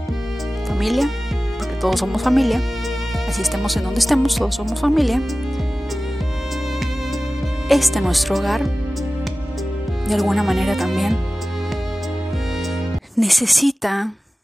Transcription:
0.00 0.10 D#4 loud
0.00 0.10 F4 medium
0.00 0.10 G4 medium
0.00 1.92 F5 medium
0.00 1.53 G5 medium
0.08 4.95 A#1 medium
0.08 4.98 A#2 medium
0.08 0.37 A#3 medium
0.08 0.57 G4 loud
0.08 kick loud
0.38 6.93 A#3 medium
0.38 0.56 D#4 medium
0.38 shaker medium
0.55 1.03 G#4 loud
0.70 0.87 F4 medium
0.70 kick medium
1.00 1.29 A#4 loud
1.00 1.34 A#4 loud
1.00 shaker medium
1.31 1.48 F4 medium
1.31 1.64 G#4 loud
1.31 kick loud
1.48 6.81 F4 medium
1.61 1.90 D#4 medium
1.61 1.94 G4 loud
1.61 shaker medium
1.92 2.21 A#3 loud
1.92 2.25 G#4 loud
1.92 finger snap medium
1.92 kick loud
2.19 2.52 D#4 loud
2.19 4.98 D#5 medium
2.23 4.68 A#4 loud
2.23 shaker medium
2.53 2.71 F4 medium
2.53 kick medium
2.83 3.13 A#4 medium
2.83 shaker medium
3.14 3.43 F5 loud
3.14 kick loud
3.45 3.74 D#4 loud
3.45 shaker medium
3.75 4.04 A#3 medium
3.75 kick loud
4.06 4.35 A#5 medium
4.06 shaker medium
4.37 4.66 F5 loud
4.37 finger snap medium
4.37 kick loud
4.67 4.96 D#4 medium
4.67 shaker medium
4.91 4.99 G#4 medium
4.97 9.85 C2 medium
4.97 9.88 C3 medium
4.97 5.27 C4 medium
4.97 5.45 G4 loud
4.97 kick loud
5.29 5.46 D4 medium
5.29 shaker medium
5.44 5.91 G#4 loud
5.59 12.99 C4 medium
5.59 5.77 D#4 medium
5.59 kick loud
5.90 6.19 G4 loud
5.90 6.22 A#4 loud
5.90 shaker medium
6.02 9.88 D5 medium
6.20 6.38 D#4 medium
6.20 7.43 C5 loud
6.20 kick loud
6.44 10.69 D#3 medium
6.51 6.80 D4 medium
6.51 shaker medium
6.82 7.11 C4 loud
6.82 finger snap medium
6.82 kick loud
7.12 7.41 D4 loud
7.12 shaker medium
7.43 7.60 D#4 medium
7.43 8.07 C5 loud
7.43 kick loud
7.73 8.02 G4 medium
7.73 shaker medium
8.04 9.27 G4 medium
8.04 8.33 D5 loud
8.04 kick loud
8.35 8.64 D4 loud
8.35 shaker medium
8.65 8.94 C4 medium
8.65 kick loud
8.96 9.14 D4 medium
8.96 shaker medium
9.27 9.44 D#4 medium
9.27 finger snap medium
9.27 kick loud
9.57 9.86 G4 loud
9.57 shaker medium
9.88 12.99 F2 medium
9.88 12.99 F3 medium
9.88 10.05 F4 medium
9.88 10.35 G#4 loud
9.88 kick loud
10.18 10.48 D#4 medium
10.18 shaker medium
10.34 10.81 A#4 loud
10.49 10.78 C4 loud
10.49 kick loud
10.79 11.09 D#4 medium
10.79 11.11 C5 loud
10.79 shaker medium
11.10 11.28 F4 medium
11.10 12.32 G#4 loud
11.10 kick loud
11.19 12.99 D#4 medium
11.24 12.99 G#4 medium
11.41 11.70 G#4 medium
11.41 shaker medium
11.71 12.01 D#5 loud
11.71 finger snap medium
11.71 kick loud
12.03 12.32 D#4 loud
12.03 shaker medium
12.33 12.62 C4 medium
12.33 12.90 A#4 loud
12.33 kick loud
12.64 12.81 D#4 medium
12.64 shaker medium
12.93 12.99 F4 medium
12.93 12.99 G#4 medium
12.93 kick loud

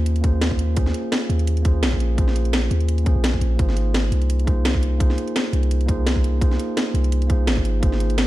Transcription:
0.00 0.93 D#2 medium
0.00 0.21 A#3 medium
0.00 0.23 C#4 medium
0.00 0.24 F4 medium
0.00 0.25 G#4 medium
0.00 0.26 C5 medium
0.06 closed hi-hat loud
0.16 closed hi-hat soft
0.21 0.73 A#3 medium
0.21 0.74 C#4 medium
0.21 0.75 F4 medium
0.21 0.75 G#4 medium
0.21 kick loud
0.21 closed hi-hat medium
0.26 0.76 C5 medium
0.41 snare loud
0.41 closed hi-hat medium
0.51 kick medium
0.59 closed hi-hat medium
0.74 1.61 A#3 medium
0.74 1.62 C#4 medium
0.74 1.63 F4 medium
0.74 1.64 G#4 medium
0.74 kick loud
0.74 closed hi-hat loud
0.79 1.64 C5 medium
0.86 snare soft
0.94 closed hi-hat medium
1.12 snare loud
1.12 closed hi-hat medium
1.30 1.84 D#2 medium
1.30 closed hi-hat medium
1.39 closed hi-hat soft
1.47 closed hi-hat medium
1.57 closed hi-hat soft
1.62 2.14 A#3 medium
1.62 2.15 C#4 medium
1.62 2.16 F4 medium
1.62 2.17 G#4 medium
1.62 kick loud
1.62 closed hi-hat medium
1.67 2.17 C5 medium
1.82 2.69 A#1 medium
1.82 snare loud
1.82 closed hi-hat medium
1.92 kick medium
2.00 closed hi-hat medium
2.16 3.03 A#3 medium
2.16 3.04 C#4 medium
2.16 3.04 F4 medium
2.16 3.05 G#4 medium
2.16 kick loud
2.16 closed hi-hat medium
2.20 3.05 C5 medium
2.28 snare soft
2.36 closed hi-hat medium
2.45 closed hi-hat soft
2.53 snare loud
2.53 closed hi-hat medium
2.71 3.14 D#2 medium
2.71 closed hi-hat medium
2.80 closed hi-hat soft
2.88 closed hi-hat medium
2.98 closed hi-hat soft
3.04 3.55 A#3 medium
3.04 3.56 C#4 medium
3.04 3.57 F4 medium
3.04 3.58 G#4 medium
3.04 kick loud
3.04 closed hi-hat medium
3.08 3.58 C5 medium
3.16 3.40 A#1 medium
3.24 snare loud
3.24 closed hi-hat medium
3.33 kick medium
3.41 3.57 A#1 loud
3.41 closed hi-hat medium
3.57 4.11 G#1 medium
3.57 4.43 A#3 medium
3.57 4.45 D#4 medium
3.57 4.45 F4 medium
3.57 4.46 G#4 medium
3.57 kick loud
3.57 closed hi-hat medium
3.62 4.47 C5 medium
3.69 snare soft
3.77 closed hi-hat medium
3.94 snare loud
3.94 closed hi-hat medium
4.12 5.17 C2 medium
4.12 closed hi-hat medium
4.22 closed hi-hat soft
4.30 closed hi-hat medium
4.39 closed hi-hat soft
4.45 4.96 A#3 medium
4.45 4.98 D#4 medium
4.45 4.98 F4 medium
4.45 4.99 G#4 medium
4.45 kick loud
4.45 closed hi-hat medium
4.50 4.99 C5 medium
4.65 snare loud
4.65 closed hi-hat medium
4.74 kick medium
4.83 closed hi-hat medium
4.97 5.85 A#3 medium
4.97 5.86 D#4 medium
4.97 5.86 F4 medium
4.97 5.87 G#4 medium
4.97 kick loud
4.97 closed hi-hat medium
5.02 5.88 C5 medium
5.10 snare soft
5.18 closed hi-hat medium
5.27 closed hi-hat soft
5.36 snare loud
5.36 closed hi-hat medium
5.53 6.58 C2 medium
5.53 closed hi-hat medium
5.63 closed hi-hat soft
5.71 closed hi-hat medium
5.81 closed hi-hat soft
5.86 6.38 A#3 medium
5.86 6.39 D#4 medium
5.86 6.39 F4 medium
5.86 6.40 G#4 medium
5.86 kick loud
5.86 closed hi-hat medium
5.91 6.41 C5 medium
6.07 snare loud
6.07 closed hi-hat medium
6.16 kick medium
6.24 closed hi-hat medium
6.39 7.26 A#3 medium
6.39 7.27 D#4 medium
6.39 7.28 F4 medium
6.39 7.28 G#4 medium
6.39 kick loud
6.39 closed hi-hat medium
6.44 7.29 C5 medium
6.51 snare soft
6.59 closed hi-hat medium
6.77 snare loud
6.77 closed hi-hat medium
6.94 7.49 C2 medium
6.94 closed hi-hat medium
7.04 closed hi-hat soft
7.12 closed hi-hat medium
7.22 closed hi-hat soft
7.27 7.79 A#3 medium
7.27 7.80 D#4 medium
7.27 7.81 F4 medium
7.27 7.81 G#4 medium
7.27 kick loud
7.27 closed hi-hat medium
7.32 7.82 C5 medium
7.47 8.26 G#1 medium
7.47 snare loud
7.47 closed hi-hat medium
7.57 kick medium
7.65 closed hi-hat medium
7.80 8.26 A#3 medium
7.80 8.26 D#4 medium
7.80 8.26 F4 medium
7.80 8.26 G#4 medium
7.80 kick loud
7.80 closed hi-hat medium
7.85 8.26 C5 medium
7.92 snare soft
8.00 closed hi-hat medium
8.10 closed hi-hat soft
8.18 snare loud
8.18 closed hi-hat medium

